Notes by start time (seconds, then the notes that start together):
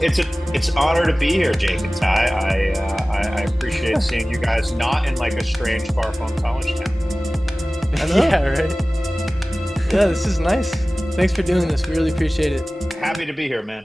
Already playing: D3 F3 D4
0.08 D2 E4 F4 C5, kick, shaker
0.22 finger snap, shaker
0.33 shaker
0.46 E4 F4 C5, high conga, low conga, shaker
0.57 kick, shaker
0.81 shaker
0.95 shaker
1.05 kick, shaker
1.20 shaker
1.30 F2, shaker
1.43 high conga, shaker
1.53 finger snap, kick, low conga, shaker
1.68 finger snap
1.78 high conga, shaker
1.93 shaker
2.02 D2 E4 F4 C5, kick, shaker
2.16 finger snap, shaker
2.27 shaker
2.40 E4 F4 C5, shaker
2.50 kick, shaker
2.75 shaker
2.89 shaker
2.98 D2, finger snap, kick, high conga, low conga, shaker
3.13 shaker
3.22 high conga, shaker
3.36 high conga, shaker
3.47 kick, shaker
3.61 finger snap
3.71 low conga, shaker
3.86 shaker
3.95 D2 E4 F4 C5, kick, shaker
4.09 finger snap, shaker
4.20 shaker
4.33 E4 F4 C5, high conga, low conga, shaker
4.44 kick, shaker
4.58 shaker
4.68 shaker
4.82 shaker
4.92 kick, shaker
5.06 shaker
5.16 D2, shaker
5.30 high conga, shaker
5.40 finger snap, kick, low conga, shaker
5.54 E4 F4 C5, finger snap, shaker
5.65 high conga, shaker
5.79 shaker
5.89 D2 E4 F4 C5 E5, kick, shaker
6.03 finger snap, shaker
6.14 shaker
6.27 E4 F4 C5, shaker
6.38 kick, shaker
6.62 shaker
6.76 shaker
6.85 D2, finger snap, kick, high conga, low conga, shaker
7.00 shaker
7.10 high conga, shaker
7.24 high conga, shaker
7.34 kick, shaker
7.48 finger snap
7.59 low conga, shaker
7.73 shaker
7.82 D2 E4 F4 C5, kick, shaker
7.97 finger snap, shaker
8.07 shaker
8.21 E4 F4 C5, high conga, low conga, shaker
8.31 kick, shaker
8.56 shaker
8.70 shaker
8.79 kick, shaker
8.94 shaker
9.04 F2, shaker
9.17 high conga, shaker
9.28 finger snap, kick, low conga, shaker
9.42 finger snap
9.52 high conga, shaker
9.67 shaker
9.76 D2 E4 F4 C5, kick, shaker
9.90 finger snap, shaker
10.01 shaker
10.14 E4 F4 C5, shaker
10.25 kick, shaker
10.49 shaker
10.63 shaker
10.73 D2, finger snap, kick, high conga, low conga, shaker
10.88 shaker
10.97 high conga, shaker
11.11 high conga, shaker
11.21 kick, shaker
11.35 finger snap
11.45 low conga, shaker
11.60 shaker
11.70 D2 E4 F4 C5, kick, shaker
11.84 finger snap, shaker
11.95 shaker
12.07 E4 F4 C5, high conga, low conga, shaker
12.18 kick, shaker
12.33 shaker
12.43 shaker
12.57 shaker
12.67 shaker
12.80 D2, high conga, shaker
12.91 finger snap, shaker
13.05 high conga, shaker
13.15 finger snap, low conga, shaker